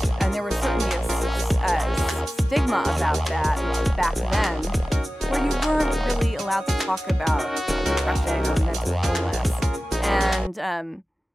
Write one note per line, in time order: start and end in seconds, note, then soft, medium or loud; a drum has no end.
0.00 0.18 A#1 medium
0.00 3.82 A#4 medium
0.00 3.82 G#5 medium
0.00 3.82 C#6 medium
0.00 kick loud
0.00 cross-stick soft
0.00 closed hi-hat medium
0.04 shaker medium
0.21 0.33 C#4 medium
0.21 0.33 F4 medium
0.21 0.33 G#4 medium
0.21 0.33 A#4 loud
0.21 kick loud
0.21 closed hi-hat medium
0.21 shaker soft
0.32 shaker medium
0.50 1.06 A#1 loud
0.50 0.58 D#4 medium
0.50 closed hi-hat medium
0.50 shaker soft
0.62 0.80 C#4 loud
0.62 0.73 D#4 medium
0.62 0.80 F4 medium
0.62 0.80 G#4 medium
0.62 0.80 A#4 loud
0.62 shaker medium
0.79 0.96 C#4 medium
0.79 closed hi-hat medium
0.79 shaker medium
0.91 clap loud
0.91 shaker medium
1.09 1.48 A#1 medium
1.09 1.21 C#4 loud
1.09 1.21 F4 loud
1.09 1.21 G#4 medium
1.09 1.21 A#4 loud
1.09 closed hi-hat medium
1.09 shaker soft
1.21 1.42 C#4 loud
1.21 shaker medium
1.39 closed hi-hat medium
1.39 shaker soft
1.50 1.95 A#1 medium
1.50 kick loud
1.50 shaker medium
1.67 cross-stick soft
1.67 closed hi-hat medium
1.67 shaker soft
1.80 2.27 C#4 loud
1.80 shaker medium
1.97 2.24 D#2 loud
1.97 2.20 C#4 medium
1.97 2.20 F4 medium
1.97 2.20 G#4 medium
1.97 2.20 A#4 medium
1.97 kick medium
1.97 closed hi-hat medium
1.97 shaker medium
2.09 clap loud
2.09 shaker medium
2.27 closed hi-hat medium
2.27 shaker soft
2.38 kick loud
2.38 shaker medium
2.56 2.66 C#4 medium
2.56 2.64 C#4 medium
2.56 2.66 F4 medium
2.56 2.66 G#4 medium
2.56 2.66 A#4 loud
2.56 kick loud
2.56 shaker soft
2.67 2.86 C#4 medium
2.67 2.79 C#4 medium
2.67 2.86 F4 medium
2.67 2.86 G#4 medium
2.67 2.86 A#4 medium
2.67 shaker medium
2.85 3.41 D#2 loud
2.85 2.93 C#4 medium
2.85 closed hi-hat medium
2.85 shaker soft
2.88 shaker soft
2.91 shaker soft
2.94 cross-stick medium
2.94 shaker soft
2.98 3.09 C#4 medium
2.98 shaker medium
3.14 closed hi-hat medium
3.14 shaker medium
3.26 clap loud
3.26 shaker medium
3.44 3.84 A#1 loud
3.44 kick medium
3.44 closed hi-hat medium
3.44 shaker soft
3.56 3.93 C#4 loud
3.56 3.81 C#4 medium
3.56 3.81 F4 medium
3.56 3.81 G#4 medium
3.56 3.81 A#4 loud
3.56 shaker medium
3.74 closed hi-hat medium
3.74 shaker soft
3.85 4.13 D#1 loud
3.85 8.52 C#5 medium
3.85 8.53 F#5 medium
3.85 8.53 D#6 medium
3.85 kick loud
3.85 shaker medium
4.03 closed hi-hat medium
4.03 shaker soft
4.15 4.59 A#1 medium
4.15 shaker medium
4.33 4.55 C#4 medium
4.33 4.55 D#4 medium
4.33 4.55 F#4 medium
4.33 4.49 G#4 loud
4.33 4.55 A#4 loud
4.33 kick medium
4.33 clap soft
4.33 closed hi-hat medium
4.44 clap loud
4.44 shaker medium
4.62 4.89 D#1 loud
4.62 closed hi-hat medium
4.62 shaker soft
4.74 kick loud
4.74 cross-stick soft
4.74 shaker medium
4.91 5.03 C#4 loud
4.91 5.03 D#4 medium
4.91 5.03 F#4 medium
4.91 5.03 A#4 loud
4.91 kick loud
4.91 closed hi-hat medium
4.91 shaker soft
5.04 shaker medium
5.21 5.77 D#1 loud
5.21 5.29 D#4 medium
5.21 closed hi-hat medium
5.21 shaker soft
5.32 5.50 C#4 loud
5.32 5.50 D#4 medium
5.32 5.44 D#4 medium
5.32 5.50 F#4 medium
5.32 5.50 A#4 loud
5.32 shaker medium
5.50 5.67 C#4 loud
5.50 closed hi-hat medium
5.50 shaker medium
5.62 clap loud
5.62 shaker medium
5.79 6.19 D#1 loud
5.79 5.92 C#4 loud
5.79 5.92 D#4 medium
5.79 5.92 F#4 medium
5.79 5.92 A#4 loud
5.79 closed hi-hat medium
5.79 shaker soft
5.91 6.12 D#4 loud
5.91 shaker medium
6.09 closed hi-hat medium
6.09 shaker soft
6.21 kick loud
6.21 shaker medium
6.39 cross-stick soft
6.39 closed hi-hat medium
6.51 shaker soft
6.51 shaker loud
6.68 6.90 C#4 medium
6.68 6.90 D#4 medium
6.68 6.90 F#4 medium
6.68 6.84 G#4 loud
6.68 6.90 A#4 medium
6.68 kick medium
6.68 closed hi-hat medium
6.68 shaker medium
6.80 clap loud
6.80 shaker medium
6.97 closed hi-hat medium
6.97 shaker soft
7.09 kick loud
7.27 7.37 C#4 medium
7.27 7.37 D#4 medium
7.27 7.37 F#4 medium
7.27 7.37 A#4 loud
7.27 kick loud
7.27 closed hi-hat medium
7.27 shaker soft
7.39 7.56 C#4 medium
7.39 7.56 D#4 medium
7.39 7.56 F#4 medium
7.39 8.22 F#4 loud
7.39 7.56 A#4 medium
7.39 shaker medium
7.57 closed hi-hat medium
7.57 shaker soft
7.68 7.83 D#1 medium
7.68 7.83 C#4 medium
7.68 7.83 D#4 medium
7.68 7.83 F#4 medium
7.68 7.83 A#4 medium
7.68 cross-stick medium
7.68 shaker loud
7.85 8.34 C#2 loud
7.85 8.24 C#4 medium
7.85 8.24 D#4 medium
7.85 8.24 F#4 medium
7.85 8.24 A#4 loud
7.85 closed hi-hat medium
7.85 shaker medium
7.98 clap loud
7.98 shaker medium
8.15 kick medium
8.15 closed hi-hat medium
8.15 shaker soft
8.27 8.52 C#4 medium
8.27 8.52 D#4 medium
8.27 8.52 F#4 medium
8.27 8.52 A#4 loud
8.27 shaker medium
8.34 8.54 C2 loud
8.44 closed hi-hat medium
8.44 shaker medium
8.56 8.84 A#1 loud
8.56 10.47 A#4 medium
8.56 10.47 G#5 medium
8.56 10.47 C#6 medium
8.56 kick loud
8.56 shaker medium
8.74 closed hi-hat medium
8.74 shaker soft
8.85 9.30 F2 loud
8.85 shaker medium
9.03 9.26 C#4 medium
9.03 9.26 F4 medium
9.03 9.26 G#4 medium
9.03 9.20 G#4 medium
9.03 9.26 A#4 loud
9.03 kick medium
9.03 clap soft
9.03 closed hi-hat medium
9.03 shaker medium
9.15 clap loud
9.15 shaker medium
9.32 9.59 A#1 medium
9.32 closed hi-hat medium
9.32 shaker soft
9.45 kick loud
9.45 cross-stick soft
9.45 shaker loud
9.62 9.74 C#4 loud
9.62 9.74 F4 medium
9.62 9.74 G#4 medium
9.62 9.74 A#4 loud
9.62 kick loud
9.62 closed hi-hat medium
9.62 shaker soft
9.74 shaker medium
9.91 10.47 A#1 loud
9.91 9.99 D#4 medium
9.91 closed hi-hat medium
9.91 shaker soft
10.03 10.21 C#4 loud
10.03 10.15 D#4 medium
10.03 10.21 F4 loud
10.03 10.21 G#4 loud
10.03 10.21 A#4 loud
10.03 shaker medium
10.20 10.37 C#4 loud
10.20 closed hi-hat medium
10.20 shaker medium
10.33 clap loud
10.33 shaker medium